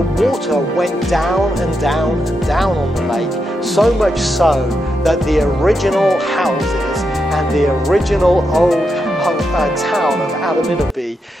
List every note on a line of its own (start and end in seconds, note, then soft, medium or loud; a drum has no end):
0.00 0.18 G1 medium
0.00 0.11 F3 medium
0.00 0.12 G3 medium
0.00 0.12 A#3 medium
0.00 0.13 D4 medium
0.00 5.17 F4 medium
0.00 0.13 G4 loud
0.00 2.39 A#4 medium
0.00 2.39 G5 medium
0.00 2.39 D6 medium
0.15 0.28 G2 medium
0.15 0.63 F3 medium
0.15 0.64 G3 medium
0.15 0.64 A#3 medium
0.15 0.64 D4 medium
0.15 0.65 G4 loud
0.15 cabasa medium
0.34 cabasa medium
0.51 mid tom medium
0.51 cabasa soft
0.66 1.16 F3 medium
0.66 1.16 G3 medium
0.66 1.17 A#3 medium
0.66 1.17 D4 medium
0.66 1.18 G4 medium
0.87 cabasa medium
1.02 kick loud
1.02 snare medium
1.02 mid tom medium
1.02 cabasa medium
1.20 1.86 F3 loud
1.20 1.86 G3 medium
1.20 1.86 A#3 medium
1.20 1.87 D4 medium
1.20 1.87 G4 loud
1.20 cabasa soft
1.37 kick medium
1.56 2.34 A#1 medium
1.56 mid tom medium
1.56 cabasa medium
1.73 cabasa medium
1.89 2.37 F3 medium
1.89 2.38 G3 medium
1.89 2.38 A#3 medium
1.89 2.39 D4 medium
1.89 2.39 G4 medium
1.89 cabasa soft
2.07 mid tom medium
2.26 cabasa medium
2.41 2.97 F1 medium
2.41 2.90 F3 medium
2.41 2.91 G#3 medium
2.41 2.91 C4 medium
2.41 2.91 D#4 medium
2.41 2.92 G4 loud
2.41 10.75 C5 medium
2.41 kick loud
2.41 cabasa medium
2.60 mid tom medium
2.60 cabasa soft
2.94 3.07 F2 medium
2.94 3.42 F3 medium
2.94 3.43 G#3 medium
2.94 3.43 C4 medium
2.94 3.43 D#4 medium
2.94 3.44 G4 loud
2.94 cabasa medium
3.12 mid tom medium
3.12 cabasa medium
3.31 cabasa soft
3.46 3.95 F3 medium
3.46 3.95 G#3 medium
3.46 3.96 C4 medium
3.46 3.96 D#4 medium
3.46 3.97 G4 medium
3.65 mid tom medium
3.65 cabasa medium
3.82 kick loud
3.82 snare medium
3.82 cabasa medium
3.99 4.65 F3 loud
3.99 4.65 G#3 medium
3.99 4.66 C4 medium
3.99 4.66 D#4 medium
3.99 4.66 G4 loud
3.99 cabasa soft
4.17 4.78 C2 medium
4.17 mid tom medium
4.36 cabasa medium
4.52 cabasa medium
4.69 5.17 F3 medium
4.69 5.17 G#3 medium
4.69 5.18 C4 medium
4.69 5.18 D#4 medium
4.69 5.18 G4 medium
4.69 mid tom medium
4.69 cabasa soft
4.86 5.11 C2 medium
5.06 cabasa medium
5.20 5.75 C2 medium
5.20 5.70 A#3 medium
5.20 5.70 C4 medium
5.20 5.70 D4 medium
5.20 5.71 D#4 medium
5.20 7.98 G4 medium
5.20 5.71 G4 loud
5.20 7.98 A#5 medium
5.20 kick loud
5.20 cabasa medium
5.40 mid tom medium
5.40 cabasa soft
5.73 5.86 G1 medium
5.73 6.21 A#3 medium
5.73 6.22 C4 medium
5.73 6.22 D4 medium
5.73 6.22 D#4 medium
5.73 6.23 G4 medium
5.73 cabasa medium
5.91 6.28 D5 loud
5.91 mid tom medium
5.91 cabasa medium
6.10 cabasa soft
6.25 6.74 A#3 medium
6.25 6.75 C4 medium
6.25 6.75 D4 medium
6.25 6.76 D#4 medium
6.25 6.76 G4 medium
6.25 6.61 C5 loud
6.44 mid tom medium
6.44 cabasa medium
6.61 6.98 A#4 medium
6.61 kick loud
6.61 snare medium
6.61 cabasa medium
6.78 7.44 A#3 medium
6.78 7.44 C4 medium
6.78 7.45 D4 medium
6.78 7.45 D#4 medium
6.78 7.45 G4 loud
6.78 cabasa soft
6.96 7.66 G4 loud
6.96 kick medium
6.96 mid tom medium
7.15 7.93 D#2 medium
7.15 cabasa medium
7.31 cabasa medium
7.47 7.96 A#3 medium
7.47 7.96 C4 medium
7.47 7.96 D4 medium
7.47 7.97 D#4 medium
7.47 7.97 G4 medium
7.47 mid tom medium
7.47 cabasa soft
7.85 cabasa medium
7.99 8.54 D2 medium
7.99 8.48 F3 loud
7.99 8.49 A3 medium
7.99 8.49 C4 medium
7.99 8.50 D4 medium
7.99 10.90 F4 medium
7.99 8.50 F4 loud
7.99 10.77 A5 medium
7.99 10.90 D6 medium
7.99 kick loud
7.99 mid tom medium
7.99 cabasa soft
8.20 cabasa soft
8.52 8.65 A1 medium
8.52 9.01 D3 medium
8.52 9.00 F3 medium
8.52 9.01 A3 medium
8.52 9.01 C4 medium
8.52 9.02 F4 loud
8.52 mid tom medium
8.52 cabasa medium
8.71 9.07 D#5 loud
8.71 cabasa medium
8.89 cabasa soft
9.04 9.53 F3 medium
9.04 9.54 A3 medium
9.04 9.54 C4 medium
9.04 9.54 D4 medium
9.04 9.55 F4 medium
9.04 9.34 D5 loud
9.04 mid tom medium
9.24 cabasa medium
9.34 9.42 D5 medium
9.40 9.77 C5 medium
9.40 kick loud
9.40 snare medium
9.40 cabasa medium
9.57 10.23 F3 medium
9.57 10.23 A3 medium
9.57 10.24 C4 medium
9.57 10.24 D4 medium
9.57 10.24 F4 loud
9.57 mid tom medium
9.57 cabasa soft
9.76 10.45 A4 medium
9.94 cabasa medium
10.10 mid tom medium
10.10 cabasa medium
10.27 10.75 F3 medium
10.27 10.75 A3 medium
10.27 10.76 C4 medium
10.27 10.76 D4 medium
10.27 10.76 F4 medium
10.27 cabasa soft
10.63 mid tom medium
10.63 cabasa medium
10.78 10.90 G1 medium
10.78 10.90 F3 loud
10.78 10.90 G3 medium
10.78 10.90 A#3 medium
10.78 10.90 D4 medium
10.78 10.90 G4 loud
10.78 10.90 A#4 medium
10.78 10.90 G5 medium
10.78 kick loud
10.78 cabasa soft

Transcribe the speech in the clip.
water went down and down and down on the lake, so much so that the original houses and the original old uh, town of Adaminaby